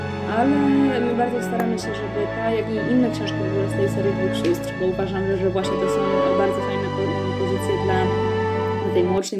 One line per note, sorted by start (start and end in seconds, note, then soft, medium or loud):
0.00 1.77 F#1 medium
0.00 0.42 C#3 medium
0.00 1.34 G#3 medium
0.00 1.83 A3 medium
0.00 1.19 C#4 medium
0.00 1.34 E4 loud
0.00 1.34 G#4 loud
0.00 0.23 C#5 medium
0.00 1.77 C#5 medium
0.00 1.77 F#5 medium
0.00 1.36 G#5 loud
0.00 1.77 A5 medium
0.23 0.74 C#5 medium
0.38 0.56 C#5 medium
0.38 0.54 F#5 medium
0.54 1.05 F#3 medium
0.87 1.37 C#5 medium
0.87 1.03 C#5 medium
0.87 1.03 F#5 medium
1.19 1.69 C#4 medium
1.34 1.81 F#3 loud
1.34 1.81 D#4 medium
1.34 1.81 F#4 loud
1.34 1.50 C#5 medium
1.34 1.81 F#5 medium
1.34 1.51 F#5 medium
1.51 1.82 C#5 medium
1.80 5.59 A1 loud
1.80 3.67 A2 medium
1.80 2.74 E3 medium
1.80 2.75 C#4 medium
1.80 2.75 E4 loud
1.80 5.59 C#5 medium
1.80 1.98 C#5 medium
1.80 5.59 E5 medium
1.80 2.77 E5 medium
1.80 5.59 A5 medium
1.80 1.99 A5 medium
2.14 2.63 C#5 medium
2.28 2.44 C#5 medium
2.28 2.46 A5 medium
2.45 2.95 A3 medium
2.74 3.71 D#3 medium
2.74 3.69 B3 medium
2.74 3.68 D#4 medium
2.74 2.93 C#5 medium
2.74 3.27 C#5 medium
2.74 3.73 D#5 medium
2.74 2.93 A5 medium
3.09 3.59 C#4 medium
3.24 3.40 C#5 medium
3.24 3.40 A5 medium
3.41 3.90 C#5 medium
3.70 5.14 C#3 medium
3.70 4.22 E3 medium
3.70 5.14 A3 loud
3.70 5.14 C#4 loud
3.70 3.87 C#5 medium
3.70 5.15 C#5 loud
3.70 3.87 A5 medium
4.04 4.54 C#5 medium
4.18 4.35 C#5 medium
4.18 4.34 A5 medium
4.35 4.86 A3 medium
4.66 4.82 C#5 medium
4.66 5.18 C#5 medium
4.66 4.83 A5 medium
4.98 5.50 C#4 medium
5.15 5.31 C#5 medium
5.15 5.31 A5 medium
5.31 5.63 C#5 medium
5.62 9.18 G1 loud
5.62 7.53 G2 medium
5.62 6.55 C#4 loud
5.62 6.55 A4 loud
5.62 6.55 C#5 loud
5.62 5.78 D5 medium
5.62 9.18 D5 medium
5.62 9.18 G5 medium
5.62 9.18 B5 medium
5.62 5.79 B5 medium
5.62 6.61 C#6 loud
5.96 6.47 B4 medium
6.10 6.28 D5 medium
6.10 6.26 B5 medium
6.27 6.78 B3 medium
6.58 7.54 B3 medium
6.58 7.54 G4 medium
6.58 7.11 B4 medium
6.58 7.56 B4 loud
6.58 6.75 D5 medium
6.58 6.74 B5 medium
6.58 7.58 B5 medium
6.91 7.43 D4 medium
7.06 7.22 D5 medium
7.06 7.22 B5 medium
7.24 7.76 B4 medium
7.55 8.09 D3 medium
7.55 9.05 F#3 loud
7.55 9.06 A3 loud
7.55 9.06 A4 loud
7.55 7.72 D5 medium
7.55 9.07 A5 loud
7.55 7.71 B5 medium
7.88 8.42 B4 medium
8.04 8.21 D5 medium
8.04 8.20 B5 medium
8.22 8.76 B3 medium
8.54 9.09 B4 medium
8.54 8.70 D5 medium
8.54 8.70 B5 medium
8.88 9.18 D4 medium
9.04 9.18 G3 medium
9.04 9.18 E4 medium
9.04 9.18 G4 loud
9.04 9.18 D5 medium
9.04 9.18 G5 medium
9.04 9.18 B5 medium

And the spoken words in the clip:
ale my bardzo staramy się, żeby ta, jak i inne książki w ogóle z tej serii dwóch sióstr, bo uważam, że właśnie to są bardzo fajne pozycje dla dla tej młodszej